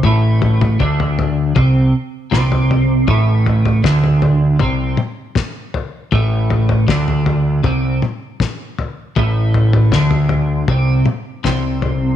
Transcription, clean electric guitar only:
X:1
M:4/4
L:1/8
Q:1/4=79
K:Am
V:1 name="Clean electric guitar" clef=bass
A,,2 D,2 C, z C,2 | A,,2 D,2 C, z3 | A,,2 D,2 C, z3 | A,,2 D,2 C, z C,2 |]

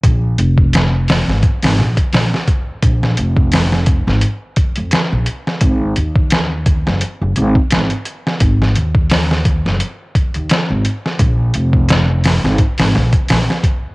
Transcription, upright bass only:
X:1
M:4/4
L:1/16
Q:"Swing 16ths" 1/4=86
K:Abmix
V:1 name="Upright bass" clef=bass
B,,,2 F,,,4- F,,, A,,, z A,,, B,,, z B,,, z3 | B,,,2 F,,,4- F,,, A,,, z3 F,, z B,,, z2 | A,,,2 E,,4- E,, G,,, z G,,, A,,, z A,,, z3 | A,,,2 E,,4- E,, G,,, z3 E,, z A,,, z2 |
B,,,2 F,,,4- F,,, A,,, z A,,, B,,, z B,,, z3 |]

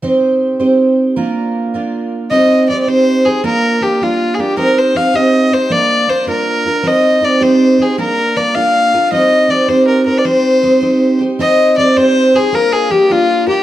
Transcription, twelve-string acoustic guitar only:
X:1
M:6/8
L:1/8
Q:3/8=106
K:Cm
V:1 name="Twelve-string acoustic guitar"
[CEGc]3 [CEGc]3 | [B,DFB]3 [B,DFB]3 | [CEGc]2 [CEGc] [CEGc]2 [EGc] | [B,DFB]2 [B,DFB] [B,DFB]2 [DFB] |
[CEGc]2 [CEGc] [CEGc]2 [EGc] | [B,DFB]2 [B,DFB] [B,DFB]2 [DFB] | [CEGc]2 [CEGc] [CEGc]2 [EGc] | [B,DFB]2 [B,DFB] [B,DFB]2 [DFB] |
[CEGc]2 [CEGc] [CEGc]2 [EGc] | [CEGc]2 [CEGc] [CEGc]2 [EGc] | [CEGc]2 [CEGc] [CEGc]2 [Gc] | [B,DFB]2 [B,DFB] [B,DFB]2 [DFB] |]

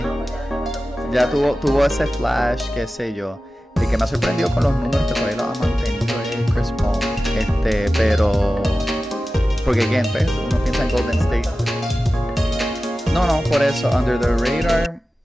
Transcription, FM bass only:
X:1
M:4/4
L:1/16
Q:"Swing 16ths" 1/4=129
K:Bbdor
V:1 name="FM bass" clef=bass
E,,,12- E,,,2 A,,,2- | A,,,8 z8 | B,,,3 B,,4 B,, z8 | B,,,3 B,,4 B,, z2 F,,, z2 E,,,3 |
E,,,3 E,,4 E,, z8 | A,,,3 A,,4 A,, z2 E,,,3 C,, z E,, | B,,,3 B,,4 B,, z8 | B,,,3 B,,4 B,, z2 F,,, z2 E,,,3 |]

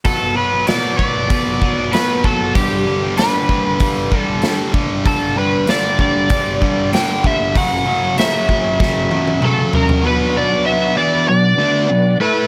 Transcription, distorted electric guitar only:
X:1
M:4/4
L:1/8
Q:1/4=96
K:Bm
V:1 name="Distorted electric guitar" clef=bass
[B,,F,B,] [B,,F,B,] [B,,F,B,] [B,,F,B,] [B,,F,B,] [B,,F,B,] [B,,F,B,] [B,,F,B,] | [G,,D,G,] [G,,D,G,] [G,,D,G,] [G,,D,G,] [G,,D,G,] [G,,D,G,] [G,,D,G,] [G,,D,G,] | [G,,D,G,] [G,,D,G,] [G,,D,G,] [G,,D,G,] [G,,D,G,] [G,,D,G,] [G,,D,G,] [G,,D,G,] | [F,,C,F,] [F,,C,F,] [F,,C,F,] [F,,C,F,] [F,,C,F,] [F,,C,F,] [F,,C,F,] [F,,C,F,] |
[B,,F,B,]3 [E,B,E] [B,,F,] [D,A,D] [B,,F,] [A,EA] |]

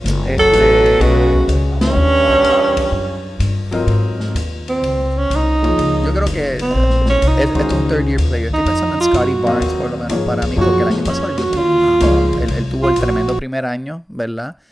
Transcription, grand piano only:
X:1
M:4/4
L:1/8
Q:"Swing" 1/4=125
K:Ebm
V:1 name="Grand piano"
z2 [_F,=A,E=Ac]2 [_A,DGce]3 z | z6 z [^F,=C=FBe]- | [K:Abmix] [^F,C=FBe]2 z4 z [=F,B,EAd]- | [F,B,EAd]2 z4 z [E,A,DGc]- |
[E,A,DGc]2 z4 z [G,CBef]- | [G,CBef]2 [F,B,EAd]2 [F,B,EAd]3 z | z2 [F,B,EAd] z4 z |]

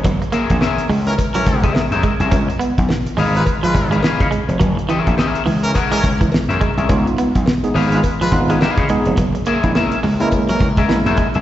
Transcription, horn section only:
X:1
M:4/4
L:1/16
Q:"Swing 16ths" 1/4=105
K:Gb
V:1 name="Horn section"
z6 z [_F,DB] z [F,DB]3 z4 | z6 z [A,Fc] z [A,Fc]3 z4 | z6 z [_F,DB] z [F,DB]2 z4 z | z6 z [A,Fc] z [A,Fc]2 z4 z |
z6 z [_F,DB] z [F,DB]2 z4 z |]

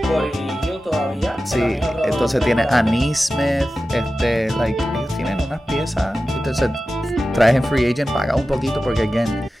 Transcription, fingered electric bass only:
X:1
M:4/4
L:1/16
Q:"Swing 16ths" 1/4=101
K:Cmix
V:1 name="Fingered electric bass" clef=bass
C,,2 G,,2 z2 G,,3 G,, C,,4 C,,2 | ^C,,2 E,,2 z2 E,,3 E,, C,,4 C,,2 | D,,2 A,,,2 z2 A,,,3 A,,, D,,4 ^G,,,2 | G,,,2 D,,2 z2 D,,3 D,, G,,,4 =B,,,2 |]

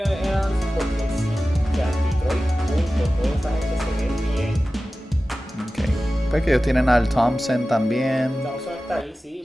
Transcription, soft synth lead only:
X:1
M:4/4
L:1/16
Q:1/4=160
K:A
V:1 name="Soft synth lead"
e2 z f3 e2 z2 e3 d2 z | f2 z a3 f2 z2 f2 z e2 z | e3 f2 z e2 z2 e3 c2 z | z12 z2 c2- |
c16- | c16 |]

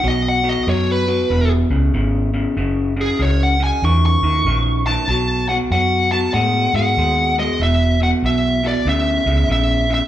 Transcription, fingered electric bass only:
X:1
M:4/4
L:1/8
Q:"Swing" 1/4=95
K:Bmix
V:1 name="Fingered electric bass" clef=bass
B,,,2 F,,2 E,,, C,, G,,,2 | F,,,2 C,,2 E,, D,, ^A,,,2 | B,,,2 F,,2 A,, G,, D,,2 | E,,,2 B,,,2 =D,, C,, ^A,,,2 |]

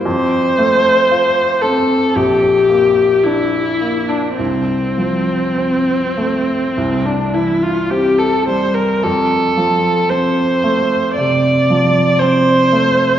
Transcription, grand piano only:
X:1
M:4/4
L:1/8
Q:1/4=55
K:F
V:1 name="Grand piano"
F,, A, F C B,,, B, D B, | C,, F, C A, C,, E, C G, | F,, F, C A, C, F, C A, |]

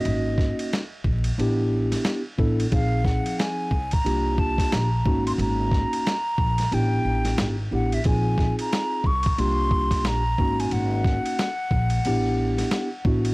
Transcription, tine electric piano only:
X:1
M:4/4
L:1/8
Q:"Swing 16ths" 1/4=90
K:Abmix
V:1 name="Tine electric piano"
[B,DEG]2 z2 [=B,=D=E=G]2 z [B,DE=A] | [F,CEA]3 z [B,=DF=G]2 z [B,_DE_G]- | [B,DEG]2 z2 [=B,=D=E=G]2 z [B,DEG] | [CEFA]3 z [B,=DF=G]2 z [B,_DE_G]- |
[B,DEG]2 z2 [=B,=D=E=G]2 z [B,DE_G] |]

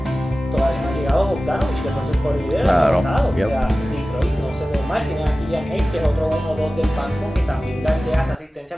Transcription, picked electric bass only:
X:1
M:4/4
L:1/16
Q:1/4=115
K:G
V:1 name="Picked electric bass" clef=bass
C,,2 C,,3 z C,,6 C,,2 G,,,2 | C,,2 C,,3 z C,,2 E,,,2 C,,2 A,,,2 C,,2 | D,,2 D,,3 z D,,6 A,,,2 G,,,2 | G,,,2 G,,,3 z G,,,2 D,,2 G,,,2 B,,,2 C,,2 |]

